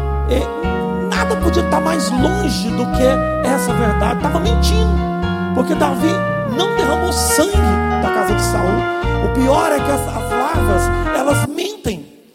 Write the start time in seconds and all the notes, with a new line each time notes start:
Already playing: C#2 G#3 C4 F4 G#4 C#5 F5
0.13 G#3
0.38 C#4 G#4 A#4 C#5 F5
0.63 D#2 F#3 F#4 A#4 C#5 D#5
1.15 D#2 D#4 F#4 A#4 C#5 D#5
1.40 D#2 F#4 A#4 C#5 D#5
1.68 F#3
1.92 C#4 A#4 C#5 D#5
2.10 G#5
2.17 B1 F#3 F#4 B4 D#5 F#5
2.68 B1 D#4 F#4 B4 D#5 F#5
2.92 B1 F#4 B4 D#5 F#5
3.20 F#3
3.44 B3 B4 D#5 F#5
3.68 C#2 F3 G#4 B4 C#5 F5
4.20 C#2 C#4 D#4 G#4 B4 C#5 F5
4.44 C#2 F4 G#4 B4 C#5 F5
4.72 F3
4.96 B3 B4 C#5 F5
5.22 F#2 F#3 A#4 C#5 G#5
5.73 B1 A#3 A#4 C#5 F#5 G#5
5.99 A#1 D4 G#4 A#4 D5 F5
6.27 D3
6.51 G#3 A#4 D5 F5
6.76 D#2 F#4 A#4 D#5 F#5
6.89 A#4 D#5 F#5
7.16 A#4 D#5 F#5
7.27 F#4 A#4 D#5 F#5
7.52 D#2 F#4 G#4 A#4 D#5 F#5
7.65 A#4 D#5 F#5
7.90 A#4 D#5 F#5
8.03 F#4 A#4 D#5 F#5
8.28 A#1 D4 F4 A#4 D5 F5
8.41 A#4 D5 F5
8.66 A#4 D5 F5
8.77 D4 A#4 D5 F5
9.01 A#1 D4 A#4 D5 F5
9.14 A#4 D5 F5
9.40 A#4 D5 F5
9.52 D4 G#4 A#4 D5 F5
9.78 F1 F4 G#4 B4 F5
9.92 G#4 B4 F5
10.17 G#4 B4 F5
10.30 F4 G#4 B4 F5
10.54 F1 F4 G#4 B4 F5
10.68 G#4 B4 F5
10.92 G#4 B4 F5
11.05 D#4 F4 G#4 B4 F5
11.29 A#1 D4 A#4 D5 F5
11.42 F5